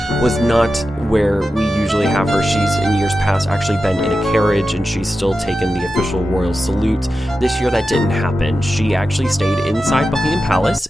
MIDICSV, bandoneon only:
0, 0, Header, 1, 2, 480
1, 0, Start_track
1, 0, Tempo, 484653
1, 113, Time_signature, 4, 2, 24, 8
1, 3471, Tempo, 489796
1, 10603, End_track
2, 0, Start_track
2, 0, Title_t, "Bandoneon"
2, 0, Program_c, 0, 23
2, 0, Note_on_c, 0, 78, 87
2, 350, Note_on_c, 0, 74, 71
2, 351, Note_off_c, 0, 78, 0
2, 799, Note_off_c, 0, 74, 0
2, 1396, Note_on_c, 0, 72, 76
2, 1467, Note_off_c, 0, 72, 0
2, 1544, Note_on_c, 0, 74, 80
2, 1847, Note_off_c, 0, 74, 0
2, 1872, Note_on_c, 0, 76, 93
2, 2032, Note_on_c, 0, 79, 99
2, 2038, Note_off_c, 0, 76, 0
2, 2141, Note_off_c, 0, 79, 0
2, 2252, Note_on_c, 0, 77, 104
2, 2815, Note_on_c, 0, 79, 91
2, 2838, Note_off_c, 0, 77, 0
2, 3269, Note_off_c, 0, 79, 0
2, 3305, Note_on_c, 0, 76, 73
2, 3379, Note_off_c, 0, 76, 0
2, 3469, Note_on_c, 0, 77, 77
2, 3793, Note_on_c, 0, 76, 83
2, 3800, Note_off_c, 0, 77, 0
2, 4164, Note_off_c, 0, 76, 0
2, 4195, Note_on_c, 0, 73, 65
2, 4639, Note_off_c, 0, 73, 0
2, 5241, Note_on_c, 0, 77, 64
2, 5389, Note_off_c, 0, 77, 0
2, 5392, Note_on_c, 0, 79, 64
2, 5698, Note_off_c, 0, 79, 0
2, 5711, Note_on_c, 0, 81, 74
2, 5868, Note_off_c, 0, 81, 0
2, 5874, Note_on_c, 0, 84, 88
2, 5986, Note_off_c, 0, 84, 0
2, 7171, Note_on_c, 0, 77, 66
2, 7244, Note_off_c, 0, 77, 0
2, 7322, Note_on_c, 0, 79, 74
2, 7620, Note_on_c, 0, 81, 83
2, 7657, Note_off_c, 0, 79, 0
2, 7800, Note_on_c, 0, 82, 87
2, 7802, Note_off_c, 0, 81, 0
2, 7910, Note_off_c, 0, 82, 0
2, 9090, Note_on_c, 0, 72, 76
2, 9160, Note_off_c, 0, 72, 0
2, 9254, Note_on_c, 0, 74, 82
2, 9543, Note_off_c, 0, 74, 0
2, 9584, Note_on_c, 0, 76, 81
2, 9856, Note_on_c, 0, 79, 92
2, 9858, Note_off_c, 0, 76, 0
2, 9905, Note_off_c, 0, 79, 0
2, 9981, Note_on_c, 0, 81, 98
2, 10303, Note_off_c, 0, 81, 0
2, 10338, Note_on_c, 0, 79, 90
2, 10386, Note_off_c, 0, 79, 0
2, 10456, Note_on_c, 0, 77, 86
2, 10559, Note_off_c, 0, 77, 0
2, 10603, End_track
0, 0, End_of_file